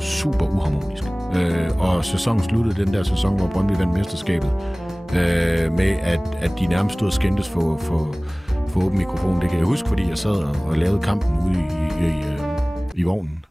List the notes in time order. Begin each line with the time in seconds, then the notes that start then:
Already playing: D2 G2 F3 G3 A#3 D4
0.13 pandeiro, shaker
0.32 G1 D3 F3 A#3 D4, pandeiro, shaker, surdo
0.51 pandeiro, shaker
0.65 F3 A#3 D4, pandeiro
0.81 G#1, pandeiro, shaker
1.00 A1 A2 G3 B3 C#4 F4, pandeiro, shaker, surdo
1.20 pandeiro, shaker
1.34 pandeiro
1.49 G3 A3 C#4 F4, pandeiro, shaker
1.69 E2 E3, pandeiro, shaker, surdo
1.88 pandeiro, shaker
2.03 G3 C#4 F4, pandeiro
2.18 pandeiro, shaker
2.37 E2 A2 G3 C#4 F4, pandeiro, shaker, surdo
2.56 pandeiro, shaker
2.70 pandeiro
2.86 G3 C#4 F4, pandeiro, shaker
3.06 A1 E3 B3, pandeiro, shaker, surdo
3.25 pandeiro, shaker
3.38 G3 A3 C#4 F4, pandeiro
3.54 A1, pandeiro, shaker
3.73 D2 D3 A3 C4 F4, pandeiro, shaker, surdo
3.92 A3 C4 F4, pandeiro, shaker
4.07 pandeiro
4.22 G3, pandeiro, shaker
4.41 A1 A2 A3 C4 F4, pandeiro, shaker, surdo
4.59 pandeiro, shaker
4.74 F3, pandeiro
4.89 pandeiro, shaker
5.08 A1 D3 A3 C4 F4, pandeiro, shaker, surdo
5.26 pandeiro, shaker
5.41 pandeiro
5.57 pandeiro, shaker
5.76 D2 A2 A3 C4 F4, pandeiro, shaker, surdo
5.95 pandeiro, shaker
6.09 A3 C4 F4, pandeiro
6.25 D2, pandeiro, shaker
6.44 A1 A2 G3 B3 C4 D#4, pandeiro, shaker, surdo
6.63 G3 D#4, pandeiro, shaker
6.77 pandeiro, shaker
6.93 C4, pandeiro, shaker
7.12 D#2 G3 C4 D#4, pandeiro, shaker, surdo
7.31 pandeiro, shaker
7.45 A#3, pandeiro
7.60 pandeiro, shaker
7.80 D2 D3 A#3 C4 F#4, pandeiro, shaker, surdo
7.98 pandeiro, shaker
8.13 pandeiro
8.29 pandeiro, shaker
8.48 D2 D3 A#3 C4 D4 F#4, pandeiro, shaker, surdo
8.66 pandeiro, shaker
8.80 A#1 A#3 C4 F#4, pandeiro
8.96 G#1, pandeiro, shaker
9.17 G1 G2 F3 A#3 D4, pandeiro, shaker, surdo
9.35 F3 A#3 D4, pandeiro, shaker
9.49 pandeiro, shaker
9.65 A#3, pandeiro, shaker
9.85 D2 D3 F3 A#3 D4, pandeiro, shaker, surdo
10.03 pandeiro, shaker
10.18 F3 A3 A#3 D4, pandeiro, shaker
10.34 pandeiro, shaker
10.54 D2 G2 F3 A#3 D4, pandeiro, shaker, surdo
10.71 pandeiro, shaker
10.86 pandeiro, shaker
11.01 pandeiro, shaker
11.21 G1 F3 A#3 D4 F4, pandeiro, shaker, surdo
11.40 pandeiro, shaker
11.54 F3 A#3 D#4, pandeiro
11.69 D2, pandeiro, shaker
11.88 F1 F2 D#3 A3, pandeiro, shaker, surdo
12.08 pandeiro, shaker
12.22 pandeiro
12.36 D#3 A3 D4, pandeiro, shaker
12.57 C2 C3, pandeiro, shaker, surdo
12.75 D#3 A3 D4, pandeiro, shaker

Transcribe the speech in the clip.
super uharmonisk. Øh, og sæsonen sluttede den der sæson, hvor Brøndby vandt mesterskabet øh, med at, at de nærmest stod og skændtes for, for, for åben mikrofon. Det kan jeg huske, fordi jeg sad og, og lavede kampen ude i, i, i, øh, i vognen.